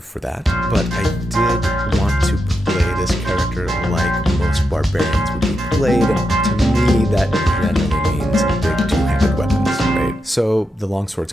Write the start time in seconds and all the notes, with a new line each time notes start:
0.46 A#1 G3 C#4 F4 C5, kick, closed hi-hat, shekere
0.62 shekere
0.75 F3, kick, snare, closed hi-hat, shekere
0.91 C#4 F4 C5, snare, closed hi-hat, shekere
1.04 A#1 D#3, closed hi-hat, shekere
1.20 shekere
1.33 G3 C#4 F4 C5, closed hi-hat, shekere
1.49 A#1 F3, closed hi-hat, shekere
1.63 G3 C#4 F4 C5, closed hi-hat, shekere
1.79 shekere
1.92 C#2 D#3, kick, snare, closed hi-hat, shekere
2.08 C#4 F4 C5, closed hi-hat, shekere
2.21 F3, closed hi-hat, shekere
2.37 G1, shekere
2.50 kick, closed hi-hat, shekere
2.66 D#3 C#4 F4 C5, snare, shekere
2.79 A#1 G3 C#4 F4 C5, kick, closed hi-hat, shekere
2.95 shekere
3.08 F3, kick, snare, closed hi-hat, shekere
3.25 C#4 F4 C5, snare, shekere
3.38 A#1, muted clean electric guitar stroke, closed hi-hat, shekere
3.55 shekere
3.67 G3 C#4 F4 C5, closed hi-hat, shekere
3.84 A#1 F3, shekere
3.96 G3 C#4 F4 C5, closed hi-hat, shekere
4.13 shekere
4.26 C#2 F3, kick, snare, closed hi-hat, shekere
4.41 C#4 F4 C5, shekere
4.55 closed hi-hat, shekere
4.71 G1, shekere
4.84 kick, closed hi-hat, shekere
4.99 D#3 C#4 F4 C5, snare, closed hi-hat, shekere
5.12 A#1 G3 C#4 C5, muted clean electric guitar stroke, kick, closed hi-hat, shekere
5.30 shekere
5.42 F3, kick, snare, closed hi-hat, high conga, shekere
5.58 C#4 F4 C5, closed hi-hat, shekere
5.71 A#1 D#3, closed hi-hat, shekere
5.87 C#3 G3 C4, high conga, shekere
6.00 G3 C#4 F4 C5, closed hi-hat, high conga, shekere
6.16 A#1 F3, closed hi-hat, shekere
6.29 G3 C#4 F4 C5, closed hi-hat, shekere
6.45 high conga, shekere
6.59 C#2 C#3 G3 C4, kick, snare, closed hi-hat, shekere
6.74 C#4 F4 C5, snare, closed hi-hat, shekere
6.88 C#3 F3 G3 C4, closed hi-hat, high conga, shekere
7.04 G1, shekere
7.17 kick, closed hi-hat, shekere
7.33 D#3 C#4 F4 C5, snare, shekere
7.46 A#1 G3 C#4 F4 C5, kick, closed hi-hat, shekere
7.62 high conga, shekere
7.75 F3, kick, snare, closed hi-hat, high conga, shekere
7.91 C#4 F4 C5, kick, shekere
8.04 A#1 D#3, closed hi-hat, shekere
8.19 C#3 G3 C#4, shekere
8.33 G3 C#4 F4 C5, closed hi-hat, high conga, shekere
8.49 A#1 F3, kick, snare, shekere
8.62 G3 C#4 F4 C5 D#5, closed hi-hat, shekere
8.78 high conga, shekere
8.91 C#2 C#3 D#3 G3 C4 F5, kick, snare, closed hi-hat, shekere
9.07 C#4 F4 C5, shekere
9.20 C#3 F3 G3 C4 G5, closed hi-hat, high conga, shekere
9.37 G1, shekere
9.49 G5, kick, closed hi-hat, high conga, shekere
9.65 C#4 F4 C5, muted clean electric guitar stroke, snare, closed hi-hat, shekere
9.79 A#1 C#3 G3 C4 F4 C5, muted clean electric guitar stroke, snare, china, low conga, shekere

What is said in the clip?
for that, but I did want to play this character like most barbarians would be played, and to me, that generally means big two handed weapons, right? So the longsword's